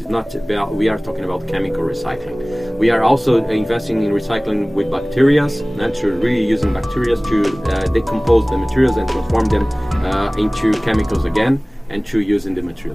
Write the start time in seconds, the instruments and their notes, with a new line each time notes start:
0.05 analog synth pad B2 E3 D4 G4, kalimba E5
0.26 kalimba D5
0.67 kalimba D5
1.08 kalimba C#5
1.49 kalimba B4
1.70 analog synth pad F#3 F#4, kalimba B4
1.90 kalimba A4
2.31 kalimba A4
2.52 kalimba B4
2.93 kalimba B4
3.34 analog synth pad E3 G4, kalimba E5
3.54 kalimba D5
3.96 kalimba D5
4.36 kalimba C#5
4.78 kalimba B4
4.98 analog synth pad F#3 A4, kalimba D5
5.19 kalimba A4
5.60 kalimba A4
5.80 kalimba B4
6.22 kalimba B4
6.63 808-style bass E1, string section G2 B2 D3, analog synth pad D3 G3 B3 E4, kalimba E6, kick, closed hi-hat
6.83 808-style bass E1, kalimba D6, closed hi-hat
7.04 closed hi-hat
7.24 kalimba D6, closed hi-hat
7.45 snare, closed hi-hat
7.65 808-style bass E1, kalimba C#6, kick, closed hi-hat
7.71 closed hi-hat
7.76 closed hi-hat
7.81 closed hi-hat
7.86 808-style bass D1, kick, closed hi-hat
8.07 soft synth lead D5, kalimba B5, closed hi-hat
8.27 808-style bass B1, analog synth pad D3 F#3 F#4, kalimba B5, kick, closed hi-hat
8.48 kalimba A5, closed hi-hat
8.69 closed hi-hat
8.88 kalimba A5, closed hi-hat
9.09 kalimba B5, snare, closed hi-hat
9.30 808-style bass B1, kick, closed hi-hat
9.35 closed hi-hat
9.40 closed hi-hat
9.45 closed hi-hat
9.50 808-style bass B1, kalimba B5, kick, closed hi-hat
9.61 cross-stick
9.71 closed hi-hat
9.91 808-style bass E1, string section G2 B2 D3, analog synth pad G3 E4, kalimba E6, kick, closed hi-hat
10.12 808-style bass E1, kalimba D6, closed hi-hat
10.33 closed hi-hat
10.53 kalimba D6, closed hi-hat
10.74 snare, closed hi-hat
10.94 808-style bass E1, kalimba C#6, kick, closed hi-hat
10.99 closed hi-hat
11.04 closed hi-hat
11.10 closed hi-hat
11.15 808-style bass E1, kick, closed hi-hat
11.35 soft synth lead C#5, kalimba B5, closed hi-hat